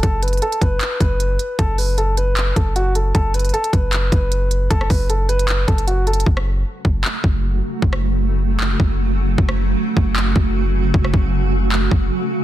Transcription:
<<
  \new Staff \with { instrumentName = "Grand piano" } { \time 4/4 \key fis \minor \tempo 4 = 154 a'8 b'8 a'8 b'4 b'4. | a'8 b'8 a'8 b'4 a'8 fis'8 a'8 | a'8 b'8 a'8 b'4 b'4. | a'8 b'8 a'8 b'4 a'8 fis'8 a'8 |
r1 | r1 | r1 | r1 | }
  \new Staff \with { instrumentName = "Ambient pad" } { \clef bass \time 4/4 \key fis \minor r1 | r1 | r1 | r1 |
<cis fis a fis'>1~ | <cis fis a fis'>1~ | <cis fis a fis'>1~ | <cis fis a fis'>1 | }
  \new Staff \with { instrumentName = "808-style bass" } { \clef bass \time 4/4 \key fis \minor fis,,4 r8 fis,,8 r8 fis,,4 r8 | fis,,2~ fis,,8 fis,,4. | fis,,4 r8 fis,,4 fis,,4. | fis,,8 fis,,2 fis,,4. |
fis,,4 r8 fis,,8 r8 fis,,4 r8 | fis,,2~ fis,,8 fis,,4. | fis,,4 r8 fis,,4 fis,,4. | fis,,8 fis,,2 fis,,8 r4 | }
  \new DrumStaff \with { instrumentName = "Drums" } \drummode { \time 4/4 <hh bd>8 <hh hho>32 hh32 hh32 hh32 hh16 hh16 <hh bd>8 <hc hh>8 <hh bd>8 hh8 hh8 | <hh bd>8 hho8 hh8 hh8 <hc hh>8 <hh bd>8 hh8 hh8 | <hh bd>8 <hh hho>32 hh32 hh32 hh32 hh16 hh16 <hh bd>8 <hc hh>8 <hh bd>8 hh8 hh8 | <hh bd>16 ss16 <hho bd>8 hh8 hh16 hh16 <hc hh>8 <hh bd>16 hh16 \tuplet 3/2 { hh16 r16 r16 hh16 hh16 hh16 } |
bd16 ss8. r8 bd8 hc8 bd8 r4 | bd16 ss8. r4 hc8 bd8 r4 | bd16 ss8. r8 bd8 hc8 bd8 r4 | bd16 ss16 bd8 r4 hc8 bd8 r4 | }
>>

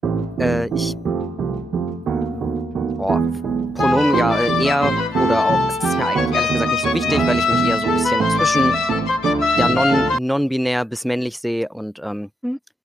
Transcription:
<<
  \new Staff \with { instrumentName = "Violin section" } { \time 3/4 \key a \minor \tempo 4 = 176 r2. | r2. | r2. | r2 gis''8 b''8 |
c'''8 d'''4 e'''8 c'''8 b''8 | a''2 g''8 b''8 | cis'''8 dis'''4 dis'''8 cis'''8 dis'''8 | e'''2 a''8 b''8 |
c'''8 d'''4 e'''8 a''8 c'''8 | d'''8 e'''4 f'''8 a''8 c'''8 | }
  \new Staff \with { instrumentName = "Bandoneon" } { \time 3/4 \key a \minor r2. | r2. | r2. | r2 gis'8 b'8 |
c''8 d''4 e''8 c''8 b'8 | a'2 g'8 b'8 | cis''8 dis''4 dis''8 cis''8 dis''8 | e''2 a'8 b'8 |
c''8 d''4 e''8 a'8 c''8 | d''8 e''4 f''8 a'8 c''8 | }
  \new Staff \with { instrumentName = "Grand piano" } { \clef bass \time 3/4 \key a \minor <a,, a, e a c' g'>8 r8 <e,, e, e a c' g'>8 r8 <a,, a, e a c' g'>8 r8 | <f, f a c' g'>8 r8 <c, c f a c' g'>8 r8 <f, f a c' g'>8 r8 | <dis, dis a b fis'>8 r8 <dis, dis a b fis'>8 r8 <dis, dis a b fis'>8 r8 | <e, e gis b gis'>8 r8 <b,, b, e gis b gis'>8 r8 <e, e gis b gis'>8 r8 |
<a,, a, e a c' g'>8 r8 <e,, e, e a c' g'>8 r8 <a,, a, e a c' g'>8 r8 | <f, f a c' g'>8 r8 <c, c f a c' g'>8 r8 <f, f a c' g'>8 r8 | <dis, dis a b fis'>8 r8 <dis, dis a b fis'>8 r8 <dis, dis a b fis'>8 r32 cis,32 d,32 dis,32 | <e, e gis b gis'>8 r8 <b,, b, e gis b gis'>8 r8 <e, e gis b gis'>8 r8 |
<a,, a, e a c' a'>8 r8 <e,, e, e a c' a'>8 r8 <a,, a, e a c' a'>8 r8 | <d, d f a d' a'>8 r8 <a,, a, f a d' a'>8 r8 <d, d f a d' a'>8 r8 | }
>>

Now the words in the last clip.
äh, ich, boah, Pronomen ja äh, eher oder auch, es ist mir eigentlich ehrlich gesagt nicht so wichtig, weil ich mich eher so ein bisschen zwischen ja non non-binär bis männlich sehe und ähm, mhm.